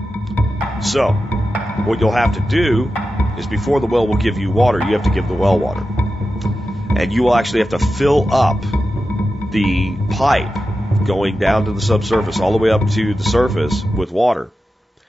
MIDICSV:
0, 0, Header, 1, 3, 480
1, 0, Start_track
1, 0, Tempo, 465477
1, 388, Time_signature, 4, 2, 24, 8
1, 7584, Tempo, 453858
1, 14638, End_track
2, 0, Start_track
2, 0, Title_t, "Taiko and cinematic ensemble drums"
2, 160, Note_on_c, 9, 48, 52
2, 263, Note_off_c, 9, 48, 0
2, 304, Note_on_c, 9, 48, 51
2, 382, Note_on_c, 9, 47, 91
2, 389, Note_on_c, 9, 41, 97
2, 400, Note_on_c, 9, 45, 91
2, 402, Note_off_c, 9, 48, 0
2, 402, Note_on_c, 9, 48, 60
2, 485, Note_off_c, 9, 47, 0
2, 492, Note_off_c, 9, 41, 0
2, 503, Note_off_c, 9, 45, 0
2, 505, Note_off_c, 9, 48, 0
2, 633, Note_on_c, 9, 37, 66
2, 640, Note_off_c, 9, 37, 0
2, 640, Note_on_c, 9, 37, 70
2, 648, Note_on_c, 9, 48, 53
2, 743, Note_off_c, 9, 37, 0
2, 751, Note_off_c, 9, 48, 0
2, 792, Note_on_c, 9, 48, 55
2, 882, Note_off_c, 9, 48, 0
2, 882, Note_on_c, 9, 48, 64
2, 986, Note_off_c, 9, 48, 0
2, 1113, Note_on_c, 9, 45, 96
2, 1116, Note_on_c, 9, 47, 94
2, 1122, Note_on_c, 9, 48, 53
2, 1216, Note_off_c, 9, 45, 0
2, 1219, Note_off_c, 9, 47, 0
2, 1225, Note_off_c, 9, 48, 0
2, 1268, Note_on_c, 9, 48, 46
2, 1354, Note_on_c, 9, 47, 83
2, 1360, Note_off_c, 9, 48, 0
2, 1360, Note_on_c, 9, 48, 63
2, 1361, Note_on_c, 9, 45, 91
2, 1364, Note_on_c, 9, 41, 91
2, 1457, Note_off_c, 9, 47, 0
2, 1463, Note_off_c, 9, 48, 0
2, 1464, Note_off_c, 9, 45, 0
2, 1467, Note_off_c, 9, 41, 0
2, 1598, Note_on_c, 9, 37, 76
2, 1606, Note_on_c, 9, 48, 49
2, 1701, Note_off_c, 9, 37, 0
2, 1709, Note_off_c, 9, 48, 0
2, 1747, Note_on_c, 9, 48, 53
2, 1836, Note_on_c, 9, 45, 95
2, 1838, Note_off_c, 9, 48, 0
2, 1838, Note_on_c, 9, 48, 66
2, 1839, Note_on_c, 9, 47, 91
2, 1939, Note_off_c, 9, 45, 0
2, 1942, Note_off_c, 9, 47, 0
2, 1942, Note_off_c, 9, 48, 0
2, 2071, Note_on_c, 9, 45, 90
2, 2081, Note_on_c, 9, 47, 84
2, 2088, Note_on_c, 9, 48, 56
2, 2174, Note_off_c, 9, 45, 0
2, 2184, Note_off_c, 9, 47, 0
2, 2192, Note_off_c, 9, 48, 0
2, 2223, Note_on_c, 9, 48, 54
2, 2314, Note_on_c, 9, 45, 60
2, 2324, Note_on_c, 9, 47, 62
2, 2326, Note_off_c, 9, 48, 0
2, 2328, Note_on_c, 9, 41, 100
2, 2328, Note_on_c, 9, 48, 70
2, 2417, Note_off_c, 9, 45, 0
2, 2427, Note_off_c, 9, 47, 0
2, 2431, Note_off_c, 9, 41, 0
2, 2431, Note_off_c, 9, 48, 0
2, 2457, Note_on_c, 9, 45, 64
2, 2464, Note_on_c, 9, 47, 67
2, 2560, Note_off_c, 9, 45, 0
2, 2560, Note_on_c, 9, 45, 69
2, 2562, Note_off_c, 9, 47, 0
2, 2562, Note_on_c, 9, 47, 57
2, 2572, Note_on_c, 9, 48, 59
2, 2663, Note_off_c, 9, 45, 0
2, 2665, Note_off_c, 9, 47, 0
2, 2675, Note_off_c, 9, 48, 0
2, 2703, Note_on_c, 9, 45, 67
2, 2712, Note_on_c, 9, 47, 60
2, 2720, Note_on_c, 9, 48, 56
2, 2799, Note_off_c, 9, 45, 0
2, 2799, Note_on_c, 9, 45, 87
2, 2809, Note_off_c, 9, 47, 0
2, 2809, Note_on_c, 9, 47, 91
2, 2819, Note_off_c, 9, 48, 0
2, 2819, Note_on_c, 9, 48, 70
2, 2902, Note_off_c, 9, 45, 0
2, 2912, Note_off_c, 9, 47, 0
2, 2922, Note_off_c, 9, 48, 0
2, 3048, Note_on_c, 9, 37, 73
2, 3049, Note_off_c, 9, 37, 0
2, 3049, Note_on_c, 9, 37, 64
2, 3066, Note_on_c, 9, 48, 52
2, 3152, Note_off_c, 9, 37, 0
2, 3169, Note_off_c, 9, 48, 0
2, 3284, Note_on_c, 9, 45, 84
2, 3285, Note_on_c, 9, 47, 89
2, 3292, Note_on_c, 9, 41, 92
2, 3301, Note_on_c, 9, 48, 72
2, 3387, Note_off_c, 9, 45, 0
2, 3388, Note_off_c, 9, 47, 0
2, 3395, Note_off_c, 9, 41, 0
2, 3405, Note_off_c, 9, 48, 0
2, 3540, Note_on_c, 9, 48, 49
2, 3644, Note_off_c, 9, 48, 0
2, 3673, Note_on_c, 9, 45, 63
2, 3673, Note_on_c, 9, 47, 73
2, 3686, Note_on_c, 9, 48, 54
2, 3776, Note_off_c, 9, 45, 0
2, 3776, Note_off_c, 9, 47, 0
2, 3780, Note_off_c, 9, 48, 0
2, 3780, Note_on_c, 9, 48, 72
2, 3883, Note_off_c, 9, 48, 0
2, 4023, Note_on_c, 9, 48, 50
2, 4127, Note_off_c, 9, 48, 0
2, 4162, Note_on_c, 9, 48, 58
2, 4246, Note_on_c, 9, 47, 69
2, 4249, Note_on_c, 9, 45, 59
2, 4250, Note_off_c, 9, 48, 0
2, 4250, Note_on_c, 9, 48, 64
2, 4251, Note_on_c, 9, 41, 88
2, 4349, Note_off_c, 9, 47, 0
2, 4352, Note_off_c, 9, 45, 0
2, 4353, Note_off_c, 9, 48, 0
2, 4354, Note_off_c, 9, 41, 0
2, 4390, Note_on_c, 9, 47, 74
2, 4398, Note_on_c, 9, 45, 64
2, 4492, Note_off_c, 9, 47, 0
2, 4492, Note_on_c, 9, 47, 63
2, 4493, Note_on_c, 9, 48, 55
2, 4499, Note_off_c, 9, 45, 0
2, 4499, Note_on_c, 9, 45, 63
2, 4595, Note_off_c, 9, 47, 0
2, 4596, Note_off_c, 9, 48, 0
2, 4602, Note_off_c, 9, 45, 0
2, 4627, Note_on_c, 9, 47, 66
2, 4630, Note_on_c, 9, 48, 54
2, 4637, Note_on_c, 9, 45, 59
2, 4714, Note_off_c, 9, 47, 0
2, 4714, Note_on_c, 9, 47, 95
2, 4728, Note_off_c, 9, 48, 0
2, 4728, Note_on_c, 9, 48, 67
2, 4731, Note_off_c, 9, 45, 0
2, 4731, Note_on_c, 9, 45, 90
2, 4817, Note_off_c, 9, 47, 0
2, 4831, Note_off_c, 9, 48, 0
2, 4834, Note_off_c, 9, 45, 0
2, 4960, Note_on_c, 9, 37, 68
2, 4966, Note_on_c, 9, 48, 58
2, 4970, Note_off_c, 9, 37, 0
2, 4970, Note_on_c, 9, 37, 68
2, 5069, Note_off_c, 9, 48, 0
2, 5073, Note_off_c, 9, 37, 0
2, 5197, Note_on_c, 9, 47, 92
2, 5208, Note_on_c, 9, 41, 100
2, 5212, Note_on_c, 9, 45, 96
2, 5213, Note_on_c, 9, 48, 71
2, 5300, Note_off_c, 9, 47, 0
2, 5311, Note_off_c, 9, 41, 0
2, 5315, Note_off_c, 9, 45, 0
2, 5316, Note_off_c, 9, 48, 0
2, 5458, Note_on_c, 9, 48, 54
2, 5561, Note_off_c, 9, 48, 0
2, 5589, Note_on_c, 9, 47, 65
2, 5597, Note_on_c, 9, 45, 64
2, 5601, Note_on_c, 9, 48, 55
2, 5691, Note_off_c, 9, 48, 0
2, 5691, Note_on_c, 9, 48, 69
2, 5692, Note_off_c, 9, 47, 0
2, 5700, Note_off_c, 9, 45, 0
2, 5794, Note_off_c, 9, 48, 0
2, 5930, Note_on_c, 9, 48, 54
2, 6033, Note_off_c, 9, 48, 0
2, 6083, Note_on_c, 9, 48, 56
2, 6159, Note_on_c, 9, 47, 91
2, 6162, Note_on_c, 9, 41, 98
2, 6165, Note_on_c, 9, 45, 89
2, 6175, Note_off_c, 9, 48, 0
2, 6175, Note_on_c, 9, 48, 71
2, 6263, Note_off_c, 9, 47, 0
2, 6265, Note_off_c, 9, 41, 0
2, 6268, Note_off_c, 9, 45, 0
2, 6278, Note_off_c, 9, 48, 0
2, 6399, Note_on_c, 9, 47, 86
2, 6401, Note_on_c, 9, 45, 90
2, 6406, Note_on_c, 9, 48, 54
2, 6502, Note_off_c, 9, 47, 0
2, 6504, Note_off_c, 9, 45, 0
2, 6509, Note_off_c, 9, 48, 0
2, 6554, Note_on_c, 9, 48, 62
2, 6636, Note_on_c, 9, 47, 91
2, 6640, Note_on_c, 9, 45, 96
2, 6649, Note_off_c, 9, 48, 0
2, 6649, Note_on_c, 9, 48, 70
2, 6739, Note_off_c, 9, 47, 0
2, 6743, Note_off_c, 9, 45, 0
2, 6752, Note_off_c, 9, 48, 0
2, 6890, Note_on_c, 9, 48, 58
2, 6993, Note_off_c, 9, 48, 0
2, 7112, Note_on_c, 9, 45, 93
2, 7113, Note_on_c, 9, 47, 87
2, 7118, Note_on_c, 9, 41, 96
2, 7122, Note_on_c, 9, 48, 72
2, 7215, Note_off_c, 9, 45, 0
2, 7217, Note_off_c, 9, 47, 0
2, 7221, Note_off_c, 9, 41, 0
2, 7225, Note_off_c, 9, 48, 0
2, 7362, Note_on_c, 9, 48, 53
2, 7465, Note_off_c, 9, 48, 0
2, 7504, Note_on_c, 9, 48, 54
2, 7585, Note_off_c, 9, 48, 0
2, 7585, Note_on_c, 9, 48, 67
2, 7691, Note_off_c, 9, 48, 0
2, 7830, Note_on_c, 9, 48, 53
2, 7936, Note_off_c, 9, 48, 0
2, 7975, Note_on_c, 9, 48, 53
2, 8069, Note_off_c, 9, 48, 0
2, 8069, Note_on_c, 9, 48, 65
2, 8071, Note_on_c, 9, 45, 63
2, 8073, Note_on_c, 9, 47, 59
2, 8076, Note_on_c, 9, 41, 94
2, 8175, Note_off_c, 9, 48, 0
2, 8176, Note_off_c, 9, 45, 0
2, 8179, Note_off_c, 9, 47, 0
2, 8182, Note_off_c, 9, 41, 0
2, 8306, Note_on_c, 9, 48, 54
2, 8313, Note_on_c, 9, 45, 67
2, 8316, Note_on_c, 9, 47, 63
2, 8412, Note_off_c, 9, 48, 0
2, 8419, Note_off_c, 9, 45, 0
2, 8422, Note_off_c, 9, 47, 0
2, 8453, Note_on_c, 9, 48, 58
2, 8458, Note_on_c, 9, 45, 60
2, 8464, Note_on_c, 9, 47, 63
2, 8549, Note_off_c, 9, 48, 0
2, 8549, Note_on_c, 9, 48, 69
2, 8552, Note_off_c, 9, 47, 0
2, 8552, Note_on_c, 9, 47, 60
2, 8559, Note_off_c, 9, 45, 0
2, 8559, Note_on_c, 9, 45, 66
2, 8655, Note_off_c, 9, 48, 0
2, 8657, Note_off_c, 9, 47, 0
2, 8664, Note_off_c, 9, 45, 0
2, 8705, Note_on_c, 9, 45, 64
2, 8705, Note_on_c, 9, 47, 66
2, 8794, Note_on_c, 9, 48, 56
2, 8797, Note_off_c, 9, 47, 0
2, 8797, Note_on_c, 9, 47, 68
2, 8807, Note_off_c, 9, 45, 0
2, 8807, Note_on_c, 9, 45, 66
2, 8900, Note_off_c, 9, 48, 0
2, 8903, Note_off_c, 9, 47, 0
2, 8913, Note_off_c, 9, 45, 0
2, 8942, Note_on_c, 9, 47, 68
2, 8944, Note_on_c, 9, 48, 47
2, 8945, Note_on_c, 9, 45, 65
2, 9036, Note_off_c, 9, 47, 0
2, 9036, Note_on_c, 9, 47, 88
2, 9039, Note_off_c, 9, 48, 0
2, 9039, Note_on_c, 9, 48, 66
2, 9042, Note_off_c, 9, 45, 0
2, 9042, Note_on_c, 9, 45, 85
2, 9043, Note_on_c, 9, 41, 93
2, 9142, Note_off_c, 9, 47, 0
2, 9145, Note_off_c, 9, 48, 0
2, 9148, Note_off_c, 9, 45, 0
2, 9149, Note_off_c, 9, 41, 0
2, 9281, Note_on_c, 9, 45, 86
2, 9284, Note_on_c, 9, 48, 45
2, 9285, Note_on_c, 9, 47, 98
2, 9387, Note_off_c, 9, 45, 0
2, 9390, Note_off_c, 9, 48, 0
2, 9391, Note_off_c, 9, 47, 0
2, 9425, Note_on_c, 9, 48, 51
2, 9520, Note_on_c, 9, 47, 84
2, 9525, Note_on_c, 9, 45, 92
2, 9530, Note_off_c, 9, 48, 0
2, 9530, Note_on_c, 9, 48, 62
2, 9625, Note_off_c, 9, 47, 0
2, 9631, Note_off_c, 9, 45, 0
2, 9635, Note_off_c, 9, 48, 0
2, 9762, Note_on_c, 9, 48, 52
2, 9868, Note_off_c, 9, 48, 0
2, 9905, Note_on_c, 9, 48, 54
2, 9906, Note_on_c, 9, 47, 66
2, 9918, Note_on_c, 9, 45, 66
2, 10003, Note_off_c, 9, 48, 0
2, 10003, Note_on_c, 9, 41, 83
2, 10003, Note_on_c, 9, 48, 61
2, 10012, Note_off_c, 9, 47, 0
2, 10023, Note_off_c, 9, 45, 0
2, 10109, Note_off_c, 9, 41, 0
2, 10109, Note_off_c, 9, 48, 0
2, 10143, Note_on_c, 9, 47, 88
2, 10144, Note_on_c, 9, 45, 77
2, 10248, Note_off_c, 9, 47, 0
2, 10249, Note_on_c, 9, 48, 49
2, 10250, Note_off_c, 9, 45, 0
2, 10354, Note_off_c, 9, 48, 0
2, 10378, Note_on_c, 9, 47, 73
2, 10385, Note_on_c, 9, 45, 79
2, 10399, Note_on_c, 9, 48, 20
2, 10473, Note_off_c, 9, 47, 0
2, 10473, Note_on_c, 9, 47, 83
2, 10485, Note_off_c, 9, 48, 0
2, 10485, Note_on_c, 9, 48, 56
2, 10486, Note_off_c, 9, 45, 0
2, 10486, Note_on_c, 9, 45, 80
2, 10487, Note_on_c, 9, 41, 58
2, 10579, Note_off_c, 9, 47, 0
2, 10591, Note_off_c, 9, 48, 0
2, 10592, Note_off_c, 9, 45, 0
2, 10593, Note_off_c, 9, 41, 0
2, 10645, Note_on_c, 9, 48, 20
2, 10708, Note_on_c, 9, 37, 65
2, 10727, Note_off_c, 9, 37, 0
2, 10727, Note_on_c, 9, 37, 61
2, 10730, Note_on_c, 9, 41, 61
2, 10735, Note_off_c, 9, 48, 0
2, 10735, Note_on_c, 9, 48, 48
2, 10833, Note_off_c, 9, 37, 0
2, 10836, Note_off_c, 9, 41, 0
2, 10841, Note_off_c, 9, 48, 0
2, 10879, Note_on_c, 9, 48, 17
2, 10966, Note_off_c, 9, 48, 0
2, 10966, Note_on_c, 9, 48, 64
2, 11072, Note_off_c, 9, 48, 0
2, 11102, Note_on_c, 9, 47, 75
2, 11106, Note_on_c, 9, 45, 77
2, 11111, Note_on_c, 9, 48, 20
2, 11208, Note_off_c, 9, 47, 0
2, 11211, Note_off_c, 9, 48, 0
2, 11211, Note_on_c, 9, 48, 46
2, 11212, Note_off_c, 9, 45, 0
2, 11317, Note_off_c, 9, 48, 0
2, 11344, Note_on_c, 9, 45, 88
2, 11346, Note_on_c, 9, 47, 93
2, 11352, Note_on_c, 9, 48, 18
2, 11439, Note_off_c, 9, 45, 0
2, 11439, Note_on_c, 9, 45, 84
2, 11441, Note_off_c, 9, 47, 0
2, 11441, Note_on_c, 9, 47, 80
2, 11447, Note_off_c, 9, 48, 0
2, 11447, Note_on_c, 9, 48, 64
2, 11545, Note_off_c, 9, 45, 0
2, 11546, Note_off_c, 9, 47, 0
2, 11553, Note_off_c, 9, 48, 0
2, 11609, Note_on_c, 9, 48, 19
2, 11701, Note_off_c, 9, 48, 0
2, 11701, Note_on_c, 9, 48, 47
2, 11806, Note_off_c, 9, 48, 0
2, 11846, Note_on_c, 9, 48, 21
2, 11925, Note_on_c, 9, 41, 92
2, 11944, Note_off_c, 9, 48, 0
2, 11944, Note_on_c, 9, 48, 63
2, 12031, Note_off_c, 9, 41, 0
2, 12050, Note_off_c, 9, 48, 0
2, 12064, Note_on_c, 9, 47, 83
2, 12072, Note_on_c, 9, 45, 77
2, 12073, Note_on_c, 9, 48, 45
2, 12170, Note_off_c, 9, 47, 0
2, 12177, Note_off_c, 9, 45, 0
2, 12178, Note_off_c, 9, 48, 0
2, 12302, Note_on_c, 9, 47, 81
2, 12308, Note_on_c, 9, 45, 81
2, 12311, Note_on_c, 9, 48, 21
2, 12397, Note_off_c, 9, 48, 0
2, 12397, Note_on_c, 9, 48, 62
2, 12402, Note_off_c, 9, 45, 0
2, 12402, Note_on_c, 9, 45, 80
2, 12404, Note_off_c, 9, 47, 0
2, 12404, Note_on_c, 9, 47, 82
2, 12411, Note_on_c, 9, 41, 64
2, 12502, Note_off_c, 9, 48, 0
2, 12507, Note_off_c, 9, 45, 0
2, 12510, Note_off_c, 9, 47, 0
2, 12517, Note_off_c, 9, 41, 0
2, 12551, Note_on_c, 9, 48, 21
2, 12640, Note_on_c, 9, 37, 62
2, 12642, Note_off_c, 9, 37, 0
2, 12642, Note_on_c, 9, 37, 63
2, 12651, Note_on_c, 9, 41, 63
2, 12652, Note_off_c, 9, 48, 0
2, 12652, Note_on_c, 9, 48, 49
2, 12747, Note_off_c, 9, 37, 0
2, 12756, Note_off_c, 9, 41, 0
2, 12757, Note_off_c, 9, 48, 0
2, 12797, Note_on_c, 9, 48, 19
2, 12881, Note_off_c, 9, 48, 0
2, 12881, Note_on_c, 9, 48, 67
2, 12986, Note_off_c, 9, 48, 0
2, 13020, Note_on_c, 9, 45, 81
2, 13025, Note_on_c, 9, 47, 76
2, 13028, Note_on_c, 9, 48, 22
2, 13121, Note_off_c, 9, 48, 0
2, 13121, Note_on_c, 9, 48, 52
2, 13126, Note_off_c, 9, 45, 0
2, 13130, Note_off_c, 9, 47, 0
2, 13227, Note_off_c, 9, 48, 0
2, 13261, Note_on_c, 9, 45, 85
2, 13263, Note_on_c, 9, 47, 96
2, 13277, Note_on_c, 9, 48, 22
2, 13355, Note_off_c, 9, 45, 0
2, 13355, Note_on_c, 9, 45, 92
2, 13357, Note_off_c, 9, 47, 0
2, 13357, Note_on_c, 9, 47, 82
2, 13361, Note_off_c, 9, 48, 0
2, 13361, Note_on_c, 9, 48, 67
2, 13461, Note_off_c, 9, 45, 0
2, 13463, Note_off_c, 9, 47, 0
2, 13467, Note_off_c, 9, 48, 0
2, 13505, Note_on_c, 9, 48, 22
2, 13600, Note_off_c, 9, 48, 0
2, 13600, Note_on_c, 9, 48, 56
2, 13706, Note_off_c, 9, 48, 0
2, 13743, Note_on_c, 9, 48, 22
2, 13827, Note_on_c, 9, 45, 82
2, 13831, Note_on_c, 9, 47, 76
2, 13834, Note_off_c, 9, 48, 0
2, 13834, Note_on_c, 9, 48, 67
2, 13838, Note_on_c, 9, 41, 76
2, 13932, Note_off_c, 9, 45, 0
2, 13937, Note_off_c, 9, 47, 0
2, 13940, Note_off_c, 9, 48, 0
2, 13943, Note_off_c, 9, 41, 0
2, 13979, Note_on_c, 9, 48, 46
2, 14061, Note_on_c, 9, 45, 79
2, 14065, Note_on_c, 9, 47, 86
2, 14083, Note_off_c, 9, 48, 0
2, 14083, Note_on_c, 9, 48, 56
2, 14167, Note_off_c, 9, 45, 0
2, 14171, Note_off_c, 9, 47, 0
2, 14188, Note_off_c, 9, 48, 0
2, 14228, Note_on_c, 9, 48, 22
2, 14302, Note_on_c, 9, 45, 58
2, 14305, Note_on_c, 9, 47, 66
2, 14310, Note_on_c, 9, 41, 58
2, 14317, Note_off_c, 9, 48, 0
2, 14317, Note_on_c, 9, 48, 70
2, 14408, Note_off_c, 9, 45, 0
2, 14411, Note_off_c, 9, 47, 0
2, 14416, Note_off_c, 9, 41, 0
2, 14422, Note_off_c, 9, 48, 0
2, 14446, Note_on_c, 9, 45, 59
2, 14449, Note_on_c, 9, 47, 60
2, 14457, Note_on_c, 9, 48, 22
2, 14539, Note_off_c, 9, 47, 0
2, 14539, Note_on_c, 9, 47, 60
2, 14541, Note_off_c, 9, 45, 0
2, 14541, Note_on_c, 9, 45, 59
2, 14548, Note_off_c, 9, 48, 0
2, 14548, Note_on_c, 9, 41, 60
2, 14548, Note_on_c, 9, 48, 52
2, 14638, Note_off_c, 9, 41, 0
2, 14638, Note_off_c, 9, 45, 0
2, 14638, Note_off_c, 9, 47, 0
2, 14638, Note_off_c, 9, 48, 0
2, 14638, End_track
3, 0, Start_track
3, 0, Title_t, "Drums"
3, 146, Note_on_c, 9, 76, 46
3, 249, Note_off_c, 9, 76, 0
3, 386, Note_on_c, 9, 76, 58
3, 490, Note_off_c, 9, 76, 0
3, 872, Note_on_c, 9, 76, 39
3, 975, Note_off_c, 9, 76, 0
3, 1120, Note_on_c, 9, 76, 42
3, 1223, Note_off_c, 9, 76, 0
3, 1359, Note_on_c, 9, 76, 52
3, 1462, Note_off_c, 9, 76, 0
3, 1747, Note_on_c, 9, 76, 45
3, 1849, Note_off_c, 9, 76, 0
3, 1849, Note_on_c, 9, 76, 39
3, 1952, Note_off_c, 9, 76, 0
3, 2084, Note_on_c, 9, 76, 42
3, 2187, Note_off_c, 9, 76, 0
3, 2324, Note_on_c, 9, 76, 56
3, 2427, Note_off_c, 9, 76, 0
3, 2807, Note_on_c, 9, 76, 36
3, 2910, Note_off_c, 9, 76, 0
3, 3049, Note_on_c, 9, 76, 39
3, 3152, Note_off_c, 9, 76, 0
3, 3297, Note_on_c, 9, 76, 52
3, 3400, Note_off_c, 9, 76, 0
3, 3686, Note_on_c, 9, 76, 40
3, 3774, Note_off_c, 9, 76, 0
3, 3774, Note_on_c, 9, 76, 36
3, 3877, Note_off_c, 9, 76, 0
3, 4020, Note_on_c, 9, 76, 39
3, 4123, Note_off_c, 9, 76, 0
3, 4255, Note_on_c, 9, 76, 49
3, 4358, Note_off_c, 9, 76, 0
3, 4741, Note_on_c, 9, 76, 41
3, 4844, Note_off_c, 9, 76, 0
3, 4982, Note_on_c, 9, 76, 39
3, 5085, Note_off_c, 9, 76, 0
3, 5218, Note_on_c, 9, 76, 51
3, 5321, Note_off_c, 9, 76, 0
3, 5598, Note_on_c, 9, 76, 43
3, 5693, Note_off_c, 9, 76, 0
3, 5693, Note_on_c, 9, 76, 41
3, 5796, Note_off_c, 9, 76, 0
3, 5934, Note_on_c, 9, 76, 43
3, 6037, Note_off_c, 9, 76, 0
3, 6178, Note_on_c, 9, 76, 56
3, 6281, Note_off_c, 9, 76, 0
3, 6655, Note_on_c, 9, 76, 42
3, 6758, Note_off_c, 9, 76, 0
3, 6889, Note_on_c, 9, 76, 41
3, 6992, Note_off_c, 9, 76, 0
3, 7116, Note_on_c, 9, 76, 51
3, 7219, Note_off_c, 9, 76, 0
3, 7497, Note_on_c, 9, 76, 44
3, 7592, Note_off_c, 9, 76, 0
3, 7592, Note_on_c, 9, 76, 42
3, 7698, Note_off_c, 9, 76, 0
3, 7839, Note_on_c, 9, 76, 42
3, 7945, Note_off_c, 9, 76, 0
3, 8078, Note_on_c, 9, 76, 59
3, 8184, Note_off_c, 9, 76, 0
3, 8571, Note_on_c, 9, 76, 42
3, 8677, Note_off_c, 9, 76, 0
3, 8801, Note_on_c, 9, 76, 44
3, 8907, Note_off_c, 9, 76, 0
3, 9043, Note_on_c, 9, 76, 53
3, 9149, Note_off_c, 9, 76, 0
3, 9430, Note_on_c, 9, 76, 39
3, 9525, Note_off_c, 9, 76, 0
3, 9525, Note_on_c, 9, 76, 41
3, 9631, Note_off_c, 9, 76, 0
3, 9763, Note_on_c, 9, 76, 41
3, 9869, Note_off_c, 9, 76, 0
3, 10000, Note_on_c, 9, 76, 49
3, 10106, Note_off_c, 9, 76, 0
3, 10491, Note_on_c, 9, 76, 35
3, 10597, Note_off_c, 9, 76, 0
3, 10974, Note_on_c, 9, 76, 45
3, 11080, Note_off_c, 9, 76, 0
3, 11457, Note_on_c, 9, 76, 34
3, 11563, Note_off_c, 9, 76, 0
3, 11932, Note_on_c, 9, 76, 48
3, 12038, Note_off_c, 9, 76, 0
3, 12411, Note_on_c, 9, 76, 35
3, 12517, Note_off_c, 9, 76, 0
3, 12876, Note_on_c, 9, 76, 49
3, 12981, Note_off_c, 9, 76, 0
3, 13357, Note_on_c, 9, 76, 39
3, 13462, Note_off_c, 9, 76, 0
3, 13829, Note_on_c, 9, 76, 59
3, 13934, Note_off_c, 9, 76, 0
3, 14303, Note_on_c, 9, 76, 42
3, 14409, Note_off_c, 9, 76, 0
3, 14638, End_track
0, 0, End_of_file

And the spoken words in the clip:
So, what you'll have to do is before the well will give you water, you have to give the well water. And you will actually have to fill up the pipe going down to the subsurface all the way up to the surface with water.